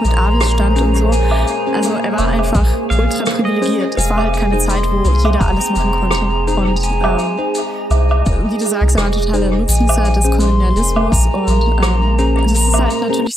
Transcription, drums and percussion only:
0.05 shaker soft
0.41 cross-stick medium
0.41 shaker medium
0.76 shaker soft
1.12 shaker medium
1.31 low woodblock medium
1.47 shaker medium
1.83 shaker medium
2.18 low woodblock medium
2.18 shaker medium
2.39 low woodblock medium
2.55 kick loud
2.55 shaker medium
2.91 shaker soft
3.26 cross-stick medium
3.26 shaker medium
3.62 shaker soft
3.98 shaker medium
4.18 low woodblock medium
4.34 shaker soft
4.69 shaker medium
5.05 shaker soft
5.25 low woodblock medium
5.41 kick loud
5.41 shaker medium
5.75 shaker medium
6.11 cross-stick medium
6.11 shaker medium
6.48 shaker soft
6.83 shaker medium
7.04 low woodblock medium
7.19 shaker soft
7.55 shaker medium
7.91 low woodblock medium
7.91 shaker soft
8.11 low woodblock medium
8.26 kick loud
8.26 shaker medium
8.61 shaker soft
8.98 cross-stick medium
8.98 shaker medium
9.34 shaker soft
9.69 shaker medium
9.89 low woodblock medium
10.05 shaker medium
10.40 shaker medium
10.76 shaker soft
10.96 low woodblock medium
11.12 kick loud
11.12 shaker medium
11.48 shaker soft
11.83 cross-stick loud
11.83 shaker medium
12.19 shaker soft
12.55 shaker medium
12.74 low woodblock medium
12.90 shaker medium

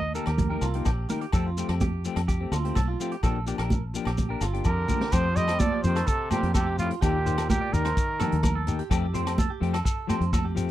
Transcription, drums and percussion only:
0.15 closed hi-hat soft
0.15 shekere medium
0.26 cross-stick medium
0.26 closed hi-hat soft
0.26 low agogo medium
0.38 kick medium
0.38 closed hi-hat soft
0.38 muted conga soft
0.38 high conga medium
0.38 low conga medium
0.38 shekere medium
0.61 cross-stick medium
0.61 closed hi-hat soft
0.61 low agogo medium
0.61 shekere medium
0.74 closed hi-hat soft
0.85 kick medium
0.85 cross-stick medium
0.85 closed hi-hat soft
0.85 low agogo medium
0.85 shekere loud
1.09 closed hi-hat medium
1.09 muted conga soft
1.09 high conga medium
1.09 shekere medium
1.21 closed hi-hat soft
1.32 kick medium
1.32 cross-stick medium
1.32 closed hi-hat soft
1.32 low agogo medium
1.32 shekere loud
1.57 closed hi-hat soft
1.57 muted conga soft
1.57 shekere medium
1.69 cross-stick medium
1.69 closed hi-hat medium
1.69 low agogo medium
1.81 kick medium
1.81 closed hi-hat medium
1.81 high conga medium
1.81 shekere medium
2.04 closed hi-hat soft
2.04 shekere medium
2.16 cross-stick medium
2.16 closed hi-hat medium
2.16 low agogo medium
2.29 kick medium
2.29 closed hi-hat soft
2.29 muted conga soft
2.29 shekere medium
2.52 cross-stick medium
2.52 closed hi-hat soft
2.52 high conga medium
2.52 low agogo medium
2.52 shekere medium
2.65 closed hi-hat soft
2.75 kick medium
2.75 cross-stick medium
2.75 closed hi-hat soft
2.75 high conga medium
2.75 low agogo medium
2.75 shekere loud
3.00 closed hi-hat soft
3.00 shekere medium
3.11 closed hi-hat soft
3.23 kick medium
3.23 cross-stick medium
3.23 closed hi-hat soft
3.23 low agogo medium
3.23 shekere loud
3.47 closed hi-hat soft
3.47 muted conga soft
3.47 shekere medium
3.58 cross-stick medium
3.58 closed hi-hat soft
3.58 low agogo medium
3.70 kick medium
3.70 closed hi-hat soft
3.70 high conga medium
3.70 shekere medium
3.95 closed hi-hat soft
3.95 shekere medium
4.05 cross-stick medium
4.05 closed hi-hat soft
4.05 low agogo medium
4.18 kick medium
4.18 closed hi-hat soft
4.18 muted conga soft
4.18 high conga medium
4.18 low conga medium
4.18 shekere medium
4.41 cross-stick medium
4.41 closed hi-hat soft
4.41 low agogo medium
4.41 shekere medium
4.54 closed hi-hat soft
4.65 kick medium
4.65 low agogo medium
4.65 shekere medium
4.89 kick medium
4.89 muted conga soft
4.89 high conga medium
4.89 low conga medium
4.89 shekere medium
5.01 snare medium
5.12 kick loud
5.12 cross-stick medium
5.12 closed hi-hat medium
5.12 muted conga soft
5.12 low agogo medium
5.12 shekere medium
5.36 closed hi-hat medium
5.36 muted conga soft
5.36 shekere medium
5.48 cross-stick medium
5.48 closed hi-hat medium
5.48 low agogo medium
5.48 shekere soft
5.60 kick medium
5.60 closed hi-hat soft
5.60 high conga loud
5.60 shekere medium
5.84 closed hi-hat soft
5.84 shekere loud
5.96 cross-stick medium
5.96 closed hi-hat medium
5.96 low agogo medium
5.96 shekere soft
6.07 kick medium
6.07 closed hi-hat soft
6.07 muted conga soft
6.07 shekere medium
6.31 cross-stick medium
6.31 closed hi-hat medium
6.31 high conga medium
6.31 low agogo medium
6.31 shekere medium
6.43 closed hi-hat medium
6.54 kick medium
6.54 cross-stick medium
6.54 closed hi-hat soft
6.54 high conga medium
6.54 low agogo medium
6.54 shekere medium
6.78 closed hi-hat soft
6.78 muted conga soft
6.78 shekere medium
6.91 closed hi-hat soft
7.02 kick medium
7.02 cross-stick medium
7.02 closed hi-hat soft
7.02 muted conga soft
7.02 low agogo medium
7.02 shekere medium
7.26 closed hi-hat soft
7.26 muted conga soft
7.26 shekere medium
7.38 cross-stick medium
7.38 closed hi-hat medium
7.38 low agogo medium
7.38 shekere soft
7.50 kick medium
7.50 closed hi-hat soft
7.50 high conga medium
7.50 shekere medium
7.73 closed hi-hat soft
7.73 shekere medium
7.85 cross-stick medium
7.85 closed hi-hat medium
7.85 low agogo medium
7.85 shekere soft
7.97 kick medium
7.97 closed hi-hat soft
7.97 muted conga soft
7.97 shekere medium
8.20 cross-stick medium
8.20 closed hi-hat soft
8.20 high conga medium
8.20 low conga medium
8.20 low agogo medium
8.20 shekere medium
8.32 closed hi-hat medium
8.43 kick medium
8.43 cross-stick medium
8.43 closed hi-hat medium
8.43 high conga medium
8.43 low conga medium
8.43 low agogo medium
8.43 shekere medium
8.67 closed hi-hat medium
8.67 muted conga soft
8.67 shekere medium
8.79 closed hi-hat medium
8.91 kick loud
8.91 cross-stick medium
8.91 closed hi-hat medium
8.91 muted conga soft
8.91 low agogo medium
8.91 shekere medium
9.15 closed hi-hat medium
9.15 muted conga soft
9.15 shekere medium
9.27 cross-stick medium
9.27 closed hi-hat medium
9.27 low agogo medium
9.27 shekere soft
9.38 kick medium
9.38 closed hi-hat medium
9.38 high conga medium
9.38 shekere medium
9.63 closed hi-hat medium
9.74 cross-stick medium
9.74 closed hi-hat medium
9.74 low agogo medium
9.74 shekere soft
9.86 kick medium
9.86 closed hi-hat soft
9.86 muted conga soft
9.86 shekere medium
10.09 cross-stick medium
10.09 closed hi-hat soft
10.09 high conga medium
10.09 low agogo medium
10.09 shekere loud
10.21 closed hi-hat soft
10.33 kick medium
10.33 cross-stick medium
10.33 closed hi-hat medium
10.33 high conga medium
10.33 low agogo medium
10.33 shekere medium
10.57 closed hi-hat medium
10.57 muted conga soft
10.57 shekere loud

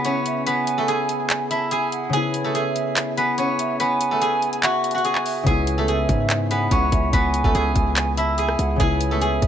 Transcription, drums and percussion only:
0.05 closed hi-hat medium
0.26 closed hi-hat medium
0.47 closed hi-hat medium
0.67 closed hi-hat medium
0.88 closed hi-hat medium
1.09 closed hi-hat medium
1.30 clap loud
1.30 closed hi-hat medium
1.51 closed hi-hat medium
1.71 closed hi-hat medium
1.92 closed hi-hat medium
2.13 closed hi-hat medium
2.34 closed hi-hat medium
2.55 closed hi-hat medium
2.76 closed hi-hat medium
2.97 clap loud
2.97 closed hi-hat medium
3.17 closed hi-hat medium
3.38 closed hi-hat medium
3.59 closed hi-hat medium
3.80 closed hi-hat medium
4.01 closed hi-hat medium
4.22 closed hi-hat medium
4.42 closed hi-hat soft
4.42 open hi-hat soft
4.53 closed hi-hat medium
4.63 clap loud
4.63 closed hi-hat medium
4.84 closed hi-hat medium
4.91 closed hi-hat medium
4.98 closed hi-hat soft
5.05 closed hi-hat medium
5.15 clap medium
5.26 open hi-hat medium
5.47 kick loud
5.47 closed hi-hat medium
5.67 closed hi-hat medium
5.88 closed hi-hat medium
6.09 kick medium
6.09 closed hi-hat medium
6.30 clap loud
6.30 closed hi-hat medium
6.51 closed hi-hat medium
6.71 kick medium
6.71 closed hi-hat medium
6.92 kick medium
6.92 closed hi-hat medium
7.13 kick loud
7.13 closed hi-hat medium
7.34 closed hi-hat medium
7.44 kick loud
7.55 closed hi-hat medium
7.76 kick medium
7.76 closed hi-hat medium
7.97 clap loud
7.97 closed hi-hat medium
8.17 closed hi-hat medium
8.38 closed hi-hat medium
8.49 cross-stick medium
8.59 closed hi-hat medium
8.80 kick loud
8.80 closed hi-hat medium
9.01 closed hi-hat medium
9.22 closed hi-hat medium
9.42 kick medium
9.42 closed hi-hat medium

